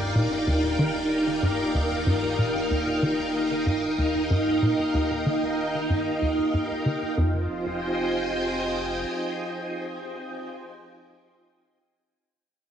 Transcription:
Already playing: D#1 G2 D#4 A#4 D5 F5 G5
0.15 A#2
0.47 D#2
0.79 D#3
1.43 G2
1.75 D#2
2.07 G2
2.39 A#2
2.71 D#2
3.03 D#3
3.10 D#5
3.66 G2
3.98 D#2
4.31 G2
4.63 A#2
4.94 D#2
5.26 D#3
5.90 G2
6.22 D#2
6.54 G2
6.86 D3
7.17 F1 F2 F4
7.27 C5
7.37 D#5
7.46 G5
7.56 G#5

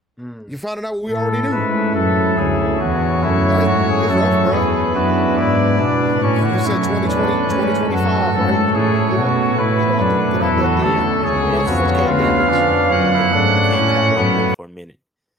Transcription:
1.08 A2 A4
1.52 G#2 A3 C#4 E4 B4
1.94 F#2 A4
2.37 D2 A3 C#4 E4 G#4
2.81 E2 F#4 C#5
3.23 F#2 A3 C#4 E4
3.66 G#2 F#4
3.89 G#4
4.09 F#2 A3 C#4 E4 A4
4.52 E2 G#4 B4
4.95 F#2 B3 D4 E4 F#4
5.37 G#2 E4 D5
5.79 B2 B3 D4 E4
6.21 A2 C#4 C#5
6.43 F#4
6.64 F#2 A3 C#4 E4
7.07 E2 D4 B4
7.49 G#2 A3 C#4
7.91 F#2 F#4 A4
8.33 G#2 A3 C#4 A4
8.75 A2 G#4 C#5
9.16 B2 A3 C#4 F#4
9.58 A2 E4 B4
10.00 F#2 A3 C#4 D4
10.41 E2 E4 A4
10.62 F#4
10.83 D2 A3 C#4 A4
11.24 C#2 G#4 C#5
11.66 F2 B3 C#4 F4 F#4
12.07 D2 F4 F5
12.49 F2 B3 C#4 D4 F4
12.90 F#2 C#4 F#5
13.13 E4
13.33 G#2 A3 C#4 D4
13.75 A2 C#4
14.16 F#2 A3 B3 C#4

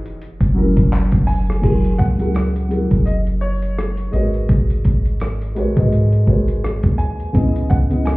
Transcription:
Already playing: E3 D#4 F#4 G#4
0.06 E1, closed hi-hat
0.22 closed hi-hat
0.41 F#1, kick, closed hi-hat
0.55 F#3 C#4 E4 A#4
0.77 F#1, kick, closed hi-hat
0.93 clap, closed hi-hat
1.12 F#1, kick, closed hi-hat
1.27 G#5, open hi-hat
1.50 cross-stick
1.62 F#1 F#3 E4 G#4 A#4, kick, closed hi-hat, crash
1.85 closed hi-hat
1.98 C#2 F#5, kick, closed hi-hat
2.18 F#3 E4 G#4 A#4, closed hi-hat
2.35 cross-stick, closed hi-hat
2.56 closed hi-hat
2.69 F#3 E4 G#4 A#4, closed hi-hat
2.91 F#1, kick, closed hi-hat
3.06 D#5, closed hi-hat
3.27 closed hi-hat
3.41 C#5
3.62 closed hi-hat
3.79 cross-stick, closed hi-hat
3.97 closed hi-hat
4.12 G#1 G#3 F#4 A#4 B4 C#5 D#5, closed hi-hat
4.34 closed hi-hat
4.49 G#1, kick, closed hi-hat
4.70 closed hi-hat
4.85 G#1, kick, closed hi-hat
5.05 closed hi-hat
5.20 cross-stick, closed hi-hat
5.42 closed hi-hat
5.55 A#1 G#3 F#4 A#4 B4 C#5, closed hi-hat
5.75 G#2 G#3 F#4 A#4 B4 D#5, kick, closed hi-hat
5.93 closed hi-hat
6.12 closed hi-hat
6.26 G#1 G#3 F#4 A#4 B4 C#5, kick
6.48 closed hi-hat
6.64 cross-stick, closed hi-hat
6.83 D#2, kick, closed hi-hat
6.98 G#5, closed hi-hat
7.20 closed hi-hat
7.33 C#2 C#3 B3 E4 D#5, kick, closed hi-hat
7.56 closed hi-hat
7.70 C#2 F#5, kick, closed hi-hat
7.89 C#3 B3 E4 D#5, closed hi-hat
8.05 G#5, cross-stick, closed hi-hat

